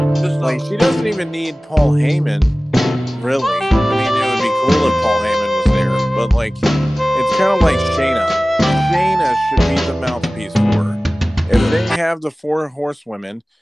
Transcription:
0.00 0.77 D3 medium
0.00 3.68 D4 medium
0.00 3.68 E4 medium
0.00 3.69 A4 soft
0.00 3.69 C5 medium
0.15 closed hi-hat medium
0.48 closed hi-hat medium
0.80 1.00 D3 medium
0.80 1.75 E3 medium
0.80 1.00 C4 medium
0.80 1.00 F4 medium
0.80 0.99 A4 medium
0.80 snare loud
0.80 closed hi-hat medium
1.12 closed hi-hat medium
1.45 closed hi-hat soft
1.77 2.72 D3 medium
1.77 kick medium
1.77 closed hi-hat medium
2.10 closed hi-hat medium
2.42 kick medium
2.42 closed hi-hat medium
2.73 3.69 B2 medium
2.73 2.94 D3 medium
2.73 2.94 C4 medium
2.73 2.94 F4 medium
2.73 2.93 A4 medium
2.73 snare loud
2.73 closed hi-hat medium
3.07 closed hi-hat medium
3.39 closed hi-hat medium
3.44 3.57 D5 medium
3.60 3.76 G4 medium
3.70 3.91 A2 medium
3.70 4.66 A2 medium
3.70 3.91 G3 medium
3.70 3.91 C4 medium
3.70 7.58 E4 medium
3.70 3.91 E4 medium
3.70 7.58 G4 soft
3.70 7.59 B5 soft
3.70 kick loud
3.70 closed hi-hat medium
3.74 7.59 C5 medium
3.74 3.95 D5 medium
3.93 4.10 G4 medium
4.05 4.26 D5 medium
4.05 closed hi-hat medium
4.24 4.38 G4 medium
4.37 6.30 C5 loud
4.37 snare soft
4.37 closed hi-hat medium
4.69 5.64 E2 medium
4.69 4.89 A2 medium
4.69 4.89 G3 medium
4.69 4.89 C4 medium
4.69 4.89 E4 medium
4.69 snare loud
4.69 closed hi-hat medium
5.02 closed hi-hat medium
5.34 closed hi-hat medium
5.66 6.61 C2 medium
5.66 kick medium
5.66 closed hi-hat medium
5.99 closed hi-hat medium
6.31 kick medium
6.31 closed hi-hat medium
6.63 7.59 D2 medium
6.63 6.84 A2 medium
6.63 6.84 G3 medium
6.63 6.84 C4 medium
6.63 6.83 E4 medium
6.63 snare loud
6.63 closed hi-hat medium
6.96 7.61 C5 medium
6.96 closed hi-hat soft
7.29 snare soft
7.29 closed hi-hat medium
7.60 8.56 E2 medium
7.60 9.53 E4 soft
7.60 9.53 G4 soft
7.60 9.54 B4 soft
7.60 9.54 C5 medium
7.60 kick loud
7.60 closed hi-hat medium
7.66 8.00 D5 medium
7.94 8.60 E5 medium
7.94 closed hi-hat soft
8.27 snare soft
8.27 closed hi-hat medium
8.59 9.55 D2 medium
8.59 8.80 A2 medium
8.59 8.80 G3 medium
8.59 8.79 C4 medium
8.59 8.79 E4 medium
8.59 8.70 D5 medium
8.59 8.72 E5 medium
8.59 8.97 G5 medium
8.59 snare loud
8.59 closed hi-hat medium
8.92 9.57 A5 medium
8.92 closed hi-hat medium
9.25 closed hi-hat medium
9.56 10.53 E2 medium
9.56 9.77 E3 medium
9.56 9.78 B3 medium
9.56 9.78 D4 medium
9.56 11.48 E4 soft
9.56 11.49 G#4 soft
9.56 9.78 G#4 medium
9.56 11.49 B4 soft
9.56 11.50 D5 medium
9.56 kick medium
9.60 snare medium
9.76 snare medium
10.07 high tom medium
10.23 high tom medium
10.55 11.50 G#2 medium
10.55 10.76 E3 medium
10.55 10.76 B3 medium
10.55 10.75 D4 medium
10.55 10.75 G#4 medium
10.55 mid tom medium
10.72 mid tom medium
11.05 floor tom medium
11.21 floor tom medium
11.37 floor tom medium
11.53 11.96 A2 medium
11.53 11.73 A2 medium
11.53 11.73 G3 medium
11.53 11.74 C4 medium
11.53 11.74 E4 medium
11.53 kick medium
11.53 crash medium
11.87 closed hi-hat medium
11.91 11.96 D4 medium
11.91 11.96 E4 medium
11.91 11.96 G4 medium

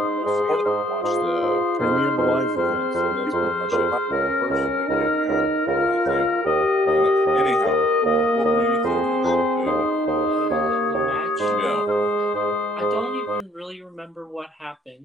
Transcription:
0.00 0.25 D#4 soft
0.00 0.23 G#4 soft
0.00 0.24 C5 soft
0.24 0.41 G#2 soft
0.24 0.63 G#4 soft
0.24 0.76 G#4 medium
0.24 0.64 C5 soft
0.24 0.64 D#6 soft
0.64 0.81 G#2 soft
0.64 1.02 G#4 soft
0.64 1.01 C5 soft
0.64 1.02 D#6 soft
0.64 0.69 F6 soft
1.02 1.20 G#2 soft
1.02 1.80 F4 medium
1.02 1.40 G#4 soft
1.02 1.40 C5 soft
1.02 1.41 D#6 soft
1.41 1.58 G#2 soft
1.41 1.79 G#4 soft
1.41 1.78 C5 soft
1.41 1.79 D#6 soft
1.79 1.96 F2 soft
1.79 2.57 D#4 soft
1.79 2.18 G#4 soft
1.79 2.17 C5 soft
1.79 2.18 F6 soft
2.18 2.34 F2 soft
2.18 2.56 G#4 soft
2.18 2.55 C5 soft
2.18 2.56 F6 soft
2.56 2.73 F2 soft
2.56 3.32 C4 medium
2.56 2.94 G#4 soft
2.56 2.94 C5 soft
2.56 2.94 F6 soft
2.94 3.10 F2 soft
2.94 3.32 G#4 soft
2.94 3.32 C5 soft
2.94 3.32 F6 soft
3.32 3.49 F2 soft
3.32 3.70 G#4 soft
3.32 3.70 C5 soft
3.32 3.71 F6 soft
3.71 3.88 F2 soft
3.71 4.10 G#4 soft
3.71 4.09 C5 soft
3.71 4.10 F6 soft
4.10 4.26 C#2 soft
4.10 4.89 C#4 medium
4.10 4.49 A#4 soft
4.10 4.50 A#4 soft
4.10 4.49 F6 soft
4.50 4.66 C#2 soft
4.50 4.88 A#4 soft
4.50 4.88 F6 soft
4.88 5.05 C#2 soft
4.88 5.68 D#4 medium
4.88 5.27 A#4 soft
4.88 5.26 F6 soft
5.28 5.44 C#2 soft
5.28 5.66 A#4 soft
5.28 5.66 F6 soft
5.66 5.83 C#2 soft
5.66 6.44 F4 medium
5.66 6.05 A#4 soft
5.66 6.06 A#4 soft
5.66 6.05 F6 soft
6.05 6.22 C#2 medium
6.05 6.45 A#4 soft
6.05 6.46 A#4 soft
6.05 6.45 F6 soft
6.05 6.10 G6 soft
6.45 6.61 D#2 soft
6.45 7.67 G4 medium
6.45 6.85 A#4 soft
6.45 6.85 D#5 medium
6.45 6.85 D#6 soft
6.86 7.02 D#2 medium
6.86 7.25 A#4 soft
6.86 7.26 D#5 soft
6.86 7.25 D#6 soft
7.26 7.42 D#2 medium
7.26 7.65 A#4 soft
7.26 7.65 D#5 soft
7.26 7.65 D#6 soft
7.65 7.82 D#2 soft
7.65 8.06 A#4 medium
7.65 8.04 A#4 soft
7.65 8.05 D#5 soft
7.65 8.04 D#6 soft
8.04 8.21 D#2 medium
8.04 8.87 A#3 medium
8.04 8.43 A#4 soft
8.04 8.44 D#5 soft
8.04 8.43 D#6 soft
8.44 8.61 D#2 medium
8.44 8.84 A#4 soft
8.44 8.84 D#5 soft
8.44 8.83 D#6 soft
8.84 9.00 F2 medium
8.84 9.69 C4 medium
8.84 9.25 G#4 soft
8.84 9.24 C5 medium
8.84 9.24 G#5 medium
9.24 9.40 F2 soft
9.24 9.66 G#4 soft
9.24 9.54 C5 soft
9.24 9.65 G#5 soft
9.65 9.82 D#2 soft
9.65 10.53 D#4 medium
9.65 9.96 G#4 soft
9.65 10.06 C5 soft
9.65 9.89 D#6 soft
10.06 10.23 D#2 soft
10.06 10.50 G#4 soft
10.06 10.49 C5 soft
10.06 10.50 D#6 soft
10.50 10.66 D#2 soft
10.50 11.09 A#3 medium
10.50 10.94 G4 soft
10.50 10.93 C#5 soft
10.50 10.94 D#6 soft
10.93 11.10 D#2 soft
10.93 11.40 G4 soft
10.93 11.39 C#5 soft
10.93 11.39 D#6 soft
11.39 11.56 G#2 soft
11.39 13.23 G#3 soft
11.39 11.87 G#4 soft
11.39 11.86 C5 soft
11.39 11.87 D#6 soft
11.86 12.03 G#2 soft
11.86 12.34 G#4 soft
11.86 12.33 C5 soft
11.86 11.92 F6 soft
11.91 12.34 D#6 soft
12.34 12.50 G#2 soft
12.34 12.80 G#4 soft
12.34 12.80 C5 soft
12.34 12.81 D#6 soft
12.81 12.97 G#2 soft
12.81 13.26 G#4 soft
12.81 13.26 C5 soft
12.81 13.26 D#6 soft
13.27 13.40 G#2 soft
13.27 13.40 G#4 soft
13.27 13.40 C5 soft
13.27 13.40 D#6 soft

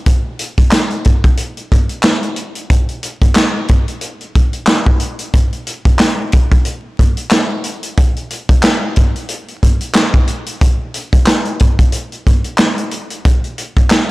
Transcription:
0.06 kick loud
0.06 closed hi-hat loud
0.39 closed hi-hat medium
0.58 kick medium
0.58 closed hi-hat medium
0.71 snare loud
0.71 clap medium
0.71 closed hi-hat loud
0.90 closed hi-hat soft
1.05 kick medium
1.05 closed hi-hat medium
1.24 kick medium
1.24 closed hi-hat soft
1.37 closed hi-hat medium
1.57 closed hi-hat soft
1.72 kick medium
1.72 closed hi-hat medium
1.89 closed hi-hat soft
2.03 snare loud
2.03 clap medium
2.03 closed hi-hat medium
2.23 closed hi-hat soft
2.36 closed hi-hat medium
2.55 closed hi-hat medium
2.70 kick loud
2.70 closed hi-hat loud
2.89 closed hi-hat soft
3.03 closed hi-hat medium
3.22 kick medium
3.22 closed hi-hat medium
3.35 snare loud
3.35 clap medium
3.35 closed hi-hat medium
3.68 kick medium
3.68 closed hi-hat medium
3.88 closed hi-hat soft
4.01 closed hi-hat medium
4.21 closed hi-hat soft
4.35 kick medium
4.35 closed hi-hat medium
4.53 closed hi-hat soft
4.67 snare loud
4.67 clap medium
4.67 closed hi-hat medium
4.86 kick loud
5.00 closed hi-hat medium
5.19 closed hi-hat medium
5.33 kick loud
5.33 closed hi-hat loud
5.53 closed hi-hat soft
5.67 closed hi-hat medium
5.85 kick loud
5.85 closed hi-hat medium
5.99 snare loud
5.99 clap medium
5.99 closed hi-hat loud
6.32 kick loud
6.32 closed hi-hat medium
6.52 kick medium
6.52 closed hi-hat soft
6.65 closed hi-hat medium
6.99 kick medium
6.99 closed hi-hat medium
7.17 closed hi-hat soft
7.31 snare loud
7.31 clap medium
7.31 closed hi-hat medium
7.64 closed hi-hat medium
7.83 closed hi-hat medium
7.98 kick loud
7.98 closed hi-hat loud
8.16 closed hi-hat soft
8.30 closed hi-hat medium
8.49 kick medium
8.49 closed hi-hat medium
8.63 snare loud
8.63 clap medium
8.63 closed hi-hat loud
8.96 kick medium
8.96 closed hi-hat medium
9.16 closed hi-hat soft
9.29 closed hi-hat medium
9.48 closed hi-hat soft
9.63 kick medium
9.63 closed hi-hat medium
9.81 closed hi-hat soft
9.94 snare loud
9.94 clap loud
9.94 closed hi-hat medium
10.14 kick loud
10.14 closed hi-hat soft
10.27 closed hi-hat medium
10.46 closed hi-hat medium
10.61 kick loud
10.61 closed hi-hat loud
10.94 closed hi-hat medium
11.13 kick medium
11.13 closed hi-hat medium
11.26 snare loud
11.26 clap medium
11.26 closed hi-hat loud
11.45 closed hi-hat soft
11.59 kick loud
11.59 closed hi-hat medium
11.79 kick medium
11.79 closed hi-hat soft
11.92 closed hi-hat medium
12.12 closed hi-hat soft
12.27 kick medium
12.27 closed hi-hat medium
12.44 closed hi-hat soft
12.58 snare loud
12.58 clap medium
12.58 closed hi-hat medium
12.78 closed hi-hat soft
12.91 closed hi-hat medium
13.10 closed hi-hat medium
13.25 kick loud
13.25 closed hi-hat loud
13.44 closed hi-hat soft
13.58 closed hi-hat medium
13.77 kick loud
13.77 closed hi-hat medium
13.90 snare loud
13.90 clap medium
13.90 closed hi-hat loud

